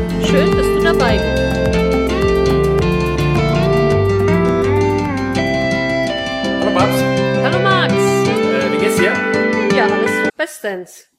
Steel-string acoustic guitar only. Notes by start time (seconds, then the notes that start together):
Already playing: F3 A3 A4
0.10 C4
0.28 F3
0.46 G4
0.63 A3
0.81 A3
1.00 F3
1.18 A3
1.37 A3
1.55 C4
1.73 F3
1.91 G4
2.09 A3
2.28 A3
2.46 D3
2.64 A3
2.82 F3
3.00 D4
3.18 D3
3.37 E4
3.55 F3
3.73 A3
3.90 G2
4.09 G3
4.28 F3
4.45 B3
4.64 G2
4.81 G4
4.98 F3
5.17 G3
5.35 C3 G4
5.54 C4
5.71 G3
5.89 E4
6.07 C3
6.26 C4
6.44 G3
6.62 G4
6.79 C3 G4
6.99 C4
7.17 G3
7.34 E4
7.52 C3
7.71 C4
7.89 G3
8.07 G4
8.25 G3 A4
8.43 D4
8.61 D4
8.79 B3
8.97 G3
9.15 D4
9.34 D4
9.53 A4
9.70 G3 A4
9.89 D4
10.08 D4
10.25 B3